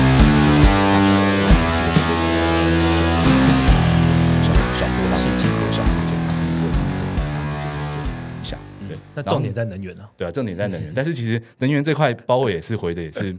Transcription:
Already playing: C2 C3 G3 C4
0.18 D2 D3 A3 D4, kick, ride
0.63 G2 G3 D4 G4, kick, ride
1.06 ride
1.50 E2 E3 B3 E4, kick, ride
1.94 snare, ride
2.37 ride
2.80 ride
3.25 C2 C3 G3 C4, snare
3.48 snare
3.67 E1 E2 B2 E3, kick, crash
4.11 ride
4.55 B1 B2 F#3 B3, kick, ride
4.99 ride
5.23 snare
5.41 A1 A2 E3 A3, snare, ride
5.86 E1 E2 B2 E3, kick, ride
6.30 ride
6.73 F#1 F#2 C#3 F#3, kick, ride
7.17 D2 D3 A3 D4, kick, ride
7.61 ride
8.05 E1 E2 B2 E3, kick, ride
8.47 G1 G2 D3 G3, kick, ride
8.92 snare, ride
9.35 B1 B2 F#3 B3, kick, ride
9.81 high tom
10.24 mid tom
10.46 floor tom

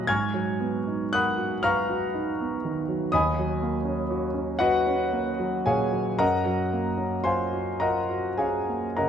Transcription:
Already playing: A#2 F#3 A#3 F4 F#4 A#4 D#5 F#5 G#5 A#5 B5 D#6 F#6 A#6
0.07 G#2 G#5 C#6 F6 G#6
0.34 F#3
0.60 B3
0.87 D#4
1.13 A#4 F#5 B5 D#6 F#6
1.38 F#4
1.63 B4 F5 A#5 C#6 F6
1.89 F#4
2.14 D#4
2.41 B3
2.65 D#3
2.89 F#3
3.12 D#2 D#5 G#5 B5 D#6
3.39 F#3
3.62 A#3
3.85 C#4
4.10 F#4
4.34 C#4
4.59 F#4 B4 D#5 F#5
4.86 C#4
5.12 A#3
5.39 F#3
5.66 A#2 G#4 C#5 F5 G#5
5.92 F#3
6.19 F#2 A#4 D#5 F#5 A#5
6.45 F#3
6.73 A#3
6.97 C#4
7.24 F4 C5 F5 G#5 C6
7.53 F#4
7.80 F4 A#4 D#5 F#5 A#5
8.10 F#4
8.38 C#4 G#4 C#5 F5 G#5
8.69 A#3
8.97 C#3 A#4 D#5 F#5 A#5

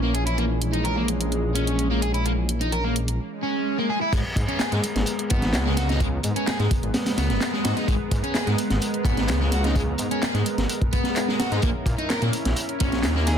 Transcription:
Already playing: A#1 E3 C#4 A#4
0.03 A#3
0.14 G#4, closed hi-hat
0.26 E4, closed hi-hat
0.38 G#3 A#3, closed hi-hat
0.62 closed hi-hat
0.73 D#4, closed hi-hat
0.85 A#4, closed hi-hat
0.97 A#3
1.08 closed hi-hat
1.21 closed hi-hat
1.32 closed hi-hat
1.55 C#4, closed hi-hat
1.67 closed hi-hat
1.79 closed hi-hat
1.91 A#3
2.02 G#4, closed hi-hat
2.14 E4, closed hi-hat
2.25 A#3, closed hi-hat
2.49 closed hi-hat
2.61 D#4, closed hi-hat
2.72 A#4, closed hi-hat
2.84 A#3
2.96 closed hi-hat
3.08 closed hi-hat
3.19 swell
3.43 C#4
3.78 A#3
3.90 G#4
4.01 E4
4.13 G#1 G#3 B3 A#4, kick, closed hi-hat, crash
4.36 G#2, kick, closed hi-hat
4.48 C#4, closed hi-hat
4.59 G#4, snare, clap, closed hi-hat
4.72 G#2 G#3, snare, closed hi-hat
4.83 closed hi-hat
4.95 G#1, snare, closed hi-hat
5.06 closed hi-hat
5.19 closed hi-hat
5.30 G#1 B3, kick, closed hi-hat
5.42 snare, closed hi-hat
5.53 C#2, snare, clap, closed hi-hat
5.66 G#3, snare
5.77 F#4, snare, closed hi-hat
5.89 D#4, snare, closed hi-hat
6.00 G#3, kick, closed hi-hat
6.23 G#2, closed hi-hat
6.36 C#4, closed hi-hat
6.47 G#4, snare, clap, closed hi-hat
6.59 G#2 G#3, snare, closed hi-hat
6.71 kick, closed hi-hat
6.83 G#1, closed hi-hat
6.94 snare, closed hi-hat
7.06 snare, closed hi-hat
7.18 C#2 B3, snare, closed hi-hat
7.30 F#1, snare, closed hi-hat
7.41 snare, clap, closed hi-hat
7.53 G#3, snare
7.64 G#2 F#4, snare, closed hi-hat
7.76 D#4, snare, closed hi-hat
7.88 G#1 G#3, kick, closed hi-hat
8.11 G#2, kick, closed hi-hat
8.23 C#4, closed hi-hat
8.34 G#4, snare, clap, closed hi-hat
8.47 G#2 G#3, snare, closed hi-hat
8.58 closed hi-hat
8.70 G#1, snare, closed hi-hat
8.82 closed hi-hat
8.94 closed hi-hat
9.05 G#1 B3, kick, closed hi-hat
9.17 snare, closed hi-hat
9.28 C#2, snare, clap, closed hi-hat
9.40 G#3, snare
9.52 F#4, snare, closed hi-hat
9.64 D#4, snare, closed hi-hat
9.75 G#3, kick, closed hi-hat
9.98 G#2, closed hi-hat
10.11 C#4, closed hi-hat
10.22 G#4, snare, clap, closed hi-hat
10.34 G#2 G#3, snare, closed hi-hat
10.46 closed hi-hat
10.58 G#1, snare, closed hi-hat
10.69 closed hi-hat
10.81 kick, closed hi-hat
10.93 B3, kick, closed hi-hat
11.04 snare, closed hi-hat
11.16 clap, closed hi-hat
11.28 G#3, snare
11.40 F#4, snare, closed hi-hat
11.51 G#2 D#4, snare, closed hi-hat
11.62 A#1 A#3 C#4 E4, kick, closed hi-hat
11.86 A#2, kick, closed hi-hat
11.98 D#4, closed hi-hat
12.10 A#4, snare, clap, closed hi-hat
12.22 A#2 A#3, snare, closed hi-hat
12.33 closed hi-hat
12.45 A#1, snare, closed hi-hat
12.56 closed hi-hat
12.69 closed hi-hat
12.80 A#1 C#4, kick, closed hi-hat
12.92 snare, closed hi-hat
13.03 D#2, snare, clap, closed hi-hat
13.16 A#3, snare
13.27 G#4, snare, closed hi-hat

